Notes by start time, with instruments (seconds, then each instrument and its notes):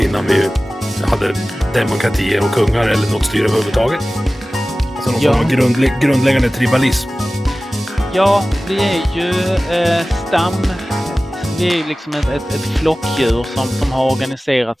Already playing: tine electric piano A#3 C#4 E4 G#4, analog synth pad F#4 E5 A#5 C#6
0.02 fingered electric bass G#1, kick, snare, closed hi-hat, shaker
0.17 finger snap, closed hi-hat, shaker
0.28 fingered electric bass G#2, tine electric piano A#3 C#4 E4 G#4, clean electric guitar A#4, open hi-hat, shaker
0.43 clean electric guitar F#3, closed hi-hat, shaker
0.55 fingered electric bass G#1, kick, closed hi-hat, shaker
0.70 clean electric guitar F#4, shaker
0.81 fingered electric bass G#2, clean electric guitar C#5, open hi-hat, shaker
0.96 fingered electric bass G#2, closed hi-hat, shaker
1.08 fingered electric bass G#1, clean electric guitar A#4, kick, snare, closed hi-hat, shaker
1.23 clean electric guitar F#4, closed hi-hat, shaker
1.35 fingered electric bass G#2, clean electric guitar F#3, open hi-hat, shaker
1.49 clean electric guitar F#3, finger snap, closed hi-hat, shaker
1.60 fingered electric bass G#1, tine electric piano A#3 C#4 E4 G#4, clean electric guitar F#4, kick, closed hi-hat, shaker
1.75 clean electric guitar F#4, closed hi-hat, shaker
1.87 fingered electric bass G#2, open hi-hat, shaker
2.03 fingered electric bass G#2, clean electric guitar F#4, closed hi-hat, shaker
2.14 fingered electric bass G#1, kick, snare, closed hi-hat, shaker
2.29 finger snap, closed hi-hat, shaker
2.40 fingered electric bass G#2, tine electric piano A#3 C#4 E4 G#4, clean electric guitar A#4, open hi-hat, shaker
2.56 clean electric guitar F#3, closed hi-hat, shaker
2.67 fingered electric bass G#1, kick, closed hi-hat, shaker
2.83 clean electric guitar F#4, shaker
2.94 fingered electric bass G#2, clean electric guitar C#5, open hi-hat, shaker
3.08 fingered electric bass G#2, closed hi-hat, shaker
3.21 fingered electric bass G#1, clean electric guitar A#4, kick, snare, closed hi-hat, shaker
3.35 clean electric guitar F#4, closed hi-hat, shaker
3.47 fingered electric bass G#2, clean electric guitar F#3, open hi-hat, shaker
3.62 clean electric guitar F#3, finger snap, closed hi-hat, shaker
3.73 fingered electric bass G#1, tine electric piano B3 C#4 F#4 A#4, analog synth pad B3, clean electric guitar G#4, kick, closed hi-hat, high conga, shaker
3.88 clean electric guitar G#4, closed hi-hat, shaker
4.00 fingered electric bass G#2, open hi-hat, shaker
4.14 fingered electric bass G#2, clean electric guitar G#4, closed hi-hat, shaker
4.26 fingered electric bass G#1, kick, snare, closed hi-hat, shaker
4.41 finger snap, closed hi-hat, high conga, shaker
4.53 fingered electric bass G#2, tine electric piano B3 C#4 F#4 A#5, clean electric guitar B4, open hi-hat, shaker
4.68 clean electric guitar G#3, closed hi-hat, low conga, shaker
4.80 fingered electric bass G#1, kick, closed hi-hat, shaker
4.95 clean electric guitar G#4, shaker
5.06 fingered electric bass G#2, clean electric guitar D#5, open hi-hat, high conga, shaker
5.21 fingered electric bass G#2, closed hi-hat, shaker
5.33 fingered electric bass G#1, clean electric guitar B4, kick, snare, closed hi-hat, shaker
5.48 clean electric guitar G#4, closed hi-hat, shaker
5.60 fingered electric bass G#2, clean electric guitar G#3, open hi-hat, shaker
5.75 clean electric guitar G#3, finger snap, closed hi-hat, shaker
5.85 fingered electric bass G#1, tine electric piano B3 C#4 F#4 A#5, clean electric guitar G#4, kick, closed hi-hat, high conga, shaker
6.02 clean electric guitar G#4, closed hi-hat, shaker
6.13 fingered electric bass G#2, open hi-hat, shaker
6.28 fingered electric bass G#2, clean electric guitar G#4, closed hi-hat, shaker
6.39 fingered electric bass G#1, kick, snare, closed hi-hat, shaker
6.54 finger snap, closed hi-hat, high conga, shaker
6.65 fingered electric bass G#2, tine electric piano B3 C#4 F#4 A#5, clean electric guitar B4, open hi-hat, shaker
6.80 clean electric guitar G#3, closed hi-hat, low conga, shaker
6.92 fingered electric bass G#1, kick, closed hi-hat, shaker
7.08 clean electric guitar G#4, shaker
7.19 fingered electric bass G#2, clean electric guitar D#5, open hi-hat, high conga, shaker
7.34 fingered electric bass G#2, closed hi-hat, shaker
7.45 fingered electric bass G#1, clean electric guitar B4, kick, snare, closed hi-hat, shaker
7.61 clean electric guitar G#4, closed hi-hat, shaker
7.72 fingered electric bass G#2, clean electric guitar G#3, open hi-hat, shaker
7.87 clean electric guitar G#3, finger snap, closed hi-hat, shaker
7.98 fingered electric bass G#1, tine electric piano A#3 C#4 E4 G#4, analog synth pad F#4 E5 A#5 C#6, clean electric guitar F#4, kick, closed hi-hat, high conga, shaker
8.14 clean electric guitar F#4, closed hi-hat, shaker
8.25 fingered electric bass G#2, open hi-hat, shaker
8.40 fingered electric bass G#2, clean electric guitar F#4, closed hi-hat, shaker
8.52 fingered electric bass G#1, kick, snare, closed hi-hat, shaker
8.67 finger snap, closed hi-hat, high conga, shaker
8.77 fingered electric bass G#2, tine electric piano A#3 C#4 E4 G#4, clean electric guitar A#4, open hi-hat, shaker
8.93 clean electric guitar F#3, closed hi-hat, low conga, shaker
9.05 fingered electric bass G#1, kick, closed hi-hat, shaker
9.20 clean electric guitar F#4, shaker
9.31 fingered electric bass G#2, clean electric guitar C#5, open hi-hat, high conga, shaker
9.46 fingered electric bass G#2, closed hi-hat, shaker
9.57 fingered electric bass G#1, clean electric guitar A#4, kick, snare, closed hi-hat, shaker
9.73 clean electric guitar F#4, closed hi-hat, shaker
9.85 fingered electric bass G#2, clean electric guitar F#3, open hi-hat, shaker
9.99 clean electric guitar F#3, finger snap, closed hi-hat, shaker
10.10 fingered electric bass G#1, tine electric piano A#3 C#4 E4 G#4, clean electric guitar F#4, kick, closed hi-hat, high conga, shaker
10.26 clean electric guitar F#4, closed hi-hat, shaker
10.38 fingered electric bass G#2, open hi-hat, shaker
10.52 fingered electric bass G#2, clean electric guitar F#4, closed hi-hat, shaker
10.64 fingered electric bass G#1, kick, snare, closed hi-hat, shaker
10.79 finger snap, closed hi-hat, high conga, shaker
10.89 fingered electric bass G#2, tine electric piano A#3 C#4 E4 G#4, clean electric guitar A#4, open hi-hat, shaker
11.06 clean electric guitar F#3, closed hi-hat, low conga, shaker
11.17 fingered electric bass G#1, kick, closed hi-hat, shaker
11.32 clean electric guitar F#4, shaker
11.43 fingered electric bass G#2, clean electric guitar C#5, open hi-hat, high conga, low conga, shaker
11.58 fingered electric bass G#2, closed hi-hat, shaker
11.71 clap
12.13 clap
12.22 fingered electric bass G#1, tine electric piano B3 C#4 F#4 A#4, analog synth pad B3 F#4 A#5 C#6, kick, closed hi-hat, cabasa, shaker
12.39 high conga, shaker
12.50 fingered electric bass G#2, open hi-hat, cabasa, shaker
12.64 fingered electric bass G#2, closed hi-hat, cabasa, shaker
12.76 fingered electric bass G#1, kick, snare, closed hi-hat, cabasa, shaker
12.91 shaker
13.02 fingered electric bass G#2, tine electric piano B3 C#4 F#4 A#4, open hi-hat, cabasa, shaker
13.17 finger snap, low conga, cabasa, shaker
13.29 fingered electric bass G#1, kick, closed hi-hat, cabasa, shaker
13.44 finger snap, closed hi-hat, shaker
13.56 fingered electric bass G#2, open hi-hat, cabasa, shaker
13.71 fingered electric bass G#2, cabasa, shaker
13.83 fingered electric bass G#1, kick, snare, cabasa, shaker
13.97 shaker
14.09 fingered electric bass G#2, open hi-hat, cabasa, shaker
14.23 closed hi-hat, cabasa, shaker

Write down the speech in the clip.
innan vi hade demokratier och kungar eller något styre överhuvudtaget. Alltså någon ja. form av grundlä grundläggande tribalism. Ja, vi är ju eh, stam, eh, vi är liksom ett, ett, ett flockdjur som, som har organiserat